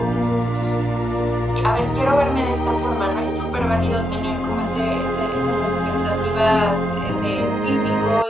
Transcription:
Already playing: F4 F5
0.00 A#1 A#2 D4 F4 A#4 D5 A#5
0.31 A#3
0.61 D4
0.90 F4
1.20 A#4
1.49 F4
1.79 D#2 A#3 D#4 G4 D#5 G5
2.08 A#3
2.39 D#4
2.69 G4
2.99 A#4
3.28 G4
3.57 F1 F2 C4 G#4 C5 F5 C6
3.88 G#3
4.18 C4
4.47 G#4
4.76 C4
5.05 G#4
5.35 C3
5.65 G#3
5.94 C4
6.24 G#4
6.51 C4
6.81 G#4
7.08 G#1 G#2 C4 G#4 A#4 C5 D#5 A#5
7.38 A#3
7.69 C4
7.98 G#4

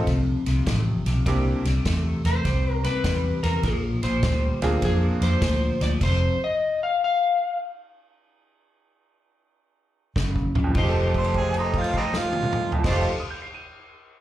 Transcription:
0.07 C2 F2 C3, kick, snare, ride
0.46 C2 F2 C3, snare, ride
0.66 A1 F2 C3, kick, snare, ride
1.06 B1 F2 C3, snare, ride
1.26 C2 C3 G3 A#3 C4 D4 E4 G4, kick, snare, ride
1.65 C2 C3 G3, snare, ride
1.85 E2 C3 A3, kick, snare, ride
2.24 E2 C3 A3 C5, snare, ride
2.45 C2 C3 G3, kick, snare, ride
2.73 A#4
2.84 C3 G3 B4, snare, ride
3.04 E2 C3 G3, kick, snare, ride
3.43 E2 C3 G3 A#4, snare, ride
3.63 A#1 A#2 F3 G#4, kick, snare, ride
4.03 A#1 A#2 F3 C5, snare, ride
4.23 D2 A#2 G3, kick, snare, ride
4.62 D2 A#2 G3 A#3 C4 D4 F4 G#4, snare, ride
4.82 F2 A#2 F3 G#4, kick, snare, ride
5.21 F2 A#2 F3 C5, snare, ride
5.42 D2 A#2 F3, kick, snare, ride
5.81 D2 A#2 F3 D5, snare, ride
6.01 F1 F2 C3 C5, kick, snare, crash, ride
6.44 D#5
6.83 F5
7.04 F5
10.16 F#1 F#2 C#3, kick, snare, high tom
10.36 kick
10.55 A#1 F#2 C#3, floor tom
10.64 F2
10.70 F3
10.74 F1 F3 A3 D#4 G4 C5, kick, crash
10.83 G4
10.89 A4
11.14 C5, kick, crash
11.24 crash
11.34 G#4 C5, kick, crash
11.43 D#5
11.51 G5, crash
11.58 D#4 C6
11.70 D#6, kick, crash
11.78 F4 G6
11.84 crash
11.93 C7, kick, crash
11.97 G3 C4 D#4
12.05 D#7
12.14 F4, snare
12.33 high tom
12.43 mid tom
12.53 mid tom
12.72 F2, floor tom
12.79 F3
12.83 F1 F3 A3 D#4 G4 C5, kick, snare, crash
12.88 A3 D4 F4 G4
12.93 D#5
12.97 A4 G5
13.10 C6
13.20 D#6
13.30 G6
13.42 C7
13.54 D#7

